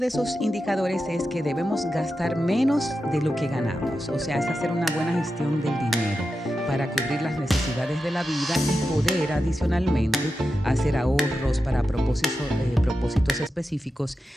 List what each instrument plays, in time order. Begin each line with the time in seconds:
0.14 string machine D2 D3 F4 C5, synth arpeggio sound D3, synth pluck C4 D4 F4 A4, flute F5
0.27 synth arpeggio sound C4
0.40 synth pluck C4 D4 F4 C5, synth arpeggio sound F4
0.53 flute F5
0.66 synth pluck C4 D4 F4 A4, flute G5, synth arpeggio sound C6
0.80 synth arpeggio sound F6
0.93 synth pluck C4 D4 F4 C5, flute A5, synth arpeggio sound C6
1.06 synth arpeggio sound D5
1.19 synth pluck C4 D4 F4 C5, synth arpeggio sound F4
1.45 synth pluck C4 D4 F4 A4, flute G5
1.59 synth arpeggio sound C4
1.71 synth pluck C4 D4 F4 A4, synth arpeggio sound F4, flute F5
1.98 synth pluck C4 D4 F4 C5, synth arpeggio sound C6
2.11 synth arpeggio sound F6
2.24 synth arpeggio sound A2, string machine A2 E3 G4 C5, synth pluck C4 E4 G4 A4, flute E5
2.37 synth arpeggio sound C3
2.50 synth arpeggio sound A3, synth pluck C4 E4 G4 A4
2.64 flute E5
2.77 synth pluck C4 E4 G4 A4, synth arpeggio sound A4, flute G5
2.90 synth arpeggio sound C5
3.03 synth pluck C4 E4 G4 A4, synth arpeggio sound A4, flute G5
3.17 synth arpeggio sound G4
3.29 synth arpeggio sound A3, synth pluck C4 E4 G4 A4, flute E5
3.55 synth pluck C4 E4 G4 A4, flute D5
3.69 synth arpeggio sound C3
3.82 synth arpeggio sound A3, synth pluck C4 E4 G4 A4, flute E5
4.08 synth pluck C4 E4 G4 C5, synth arpeggio sound A4, flute D5
4.22 synth arpeggio sound C5
4.35 string machine A#2 F3 D4 A#4, synth arpeggio sound A#2, synth pluck A#3 D4 F4 A#4, flute F5, muted clean electric guitar stroke
4.48 synth arpeggio sound D3, clean electric guitar F3 A#3 D4 F4
4.61 clean electric guitar F3 A#3 D4 F4, synth pluck A#3 D4 F4 A#4, synth arpeggio sound A#3
4.74 flute F5, muted clean electric guitar stroke
4.87 synth pluck A#3 D4 F4 A#4, synth arpeggio sound A#4, flute G5, finger snap, muted clean electric guitar stroke
5.00 clean electric guitar F3 A#3 D4 F4, synth arpeggio sound D5
5.13 synth pluck A#3 D4 F4 A#4, synth arpeggio sound A#4, flute A5, muted clean electric guitar stroke
5.27 synth arpeggio sound F4, muted clean electric guitar stroke
5.40 synth pluck A#3 D4 F4 A#4, synth arpeggio sound A#3, muted clean electric guitar stroke
5.53 muted clean electric guitar stroke
5.66 clean electric guitar F3 A#3 D4 F4, synth pluck A#3 D4 F4 A#4, flute G5
5.79 synth arpeggio sound D3, muted clean electric guitar stroke
5.92 synth pluck A#3 D4 F4 A#4, synth arpeggio sound A#3, flute F5, finger snap, muted clean electric guitar stroke
6.06 muted clean electric guitar stroke
6.19 clean electric guitar F3 A#3 D4 F4, synth pluck A#3 D4 F4 A#4, synth arpeggio sound A#4
6.32 clean electric guitar F3 A#3 D4 F4, synth arpeggio sound D5
6.45 synth arpeggio sound A#2, string machine A#2 G3 F4 A4, synth pluck A#3 D4 F4 G4, flute D5
6.58 synth arpeggio sound F3, clean electric guitar F3 A#3 D4 G4
6.71 clean electric guitar F3 A#3 D4 G4, synth pluck A#3 D4 F4 G4, synth arpeggio sound A#3
6.85 flute D5
6.97 synth pluck A#3 D4 F4 G4, synth arpeggio sound A#4, flute F5, finger snap, muted clean electric guitar stroke
7.10 clean electric guitar F3 A#3 D4 G4, synth arpeggio sound F5
7.24 synth pluck A#3 D4 F4 A4, synth arpeggio sound A#4, flute F5
7.37 synth arpeggio sound G4, muted clean electric guitar stroke
7.51 flute D5, kick, snare, reverse cymbal
7.77 flute D5
8.55 analog synth bass D2, synth pluck C4 D4 F4 A4, muted clean electric guitar stroke, crash, impact
8.68 clean electric guitar F3 C4 D4 A4
8.82 clean electric guitar F3 C4 D4 A4, synth pluck C4 D4 F4 A4
8.95 analog synth bass A1, muted clean electric guitar stroke
9.08 synth pluck C4 D4 F4 C5, finger snap, muted clean electric guitar stroke
9.21 clean electric guitar F3 C4 D4 A4
9.34 analog synth bass C2, synth pluck C4 D4 F4 A4, muted clean electric guitar stroke
9.47 muted clean electric guitar stroke
9.60 analog synth bass D2, synth pluck C4 D4 F4 A4, muted clean electric guitar stroke
9.74 muted clean electric guitar stroke
9.87 analog synth bass D2, clean electric guitar F3 C4 D4 A4, synth pluck C4 D4 F4 A4
10.13 analog synth bass D3, synth pluck C4 D4 F4 A4, finger snap, muted clean electric guitar stroke
10.26 muted clean electric guitar stroke
10.39 analog synth bass D2, clean electric guitar F3 C4 D4 A4, synth pluck C4 D4 F4 A4
10.53 analog synth bass G1, clean electric guitar F3 C4 D4 A4
10.66 analog synth bass A1, synth pluck C4 E4 G4 A4, muted clean electric guitar stroke
10.79 clean electric guitar G3 C4 E4 A4
10.92 clean electric guitar G3 C4 E4 A4, synth pluck C4 E4 G4 A4
11.05 analog synth bass C2, muted clean electric guitar stroke
11.18 synth pluck C4 E4 G4 C5, finger snap, muted clean electric guitar stroke
11.31 clean electric guitar G3 C4 E4 A4
11.45 analog synth bass A1, synth pluck C4 E4 G4 C5, muted clean electric guitar stroke
11.58 muted clean electric guitar stroke
11.71 analog synth bass G1, synth pluck C4 E4 G4 A4, muted clean electric guitar stroke
11.84 muted clean electric guitar stroke
11.97 analog synth bass A1, clean electric guitar G3 C4 E4 A4, synth pluck C4 E4 G4 A4
12.11 muted clean electric guitar stroke
12.24 synth pluck C4 E4 G4 A4, finger snap, muted clean electric guitar stroke
12.37 muted clean electric guitar stroke
12.50 analog synth bass A1, clean electric guitar G3 C4 E4 A4, synth pluck C4 E4 G4 A4
12.63 muted clean electric guitar stroke
12.77 analog synth bass A#1, synth pluck A#3 D4 F4 A#4, muted clean electric guitar stroke, kick
12.90 clean electric guitar A#3 D4 F4 A#4
13.03 clean electric guitar A#3 D4 F4 A#4, synth pluck A#3 D4 F4 A#4
13.16 analog synth bass G1, muted clean electric guitar stroke, kick
13.29 synth pluck A#3 D4 F4 A#4, finger snap, muted clean electric guitar stroke
13.42 clean electric guitar A#3 D4 F4 A#4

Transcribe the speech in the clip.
de esos indicadores es que debemos gastar menos de lo que ganamos, o sea, es hacer una buena gestión del dinero para cubrir las necesidades de la vida y poder adicionalmente hacer ahorros para eh, propósitos específicos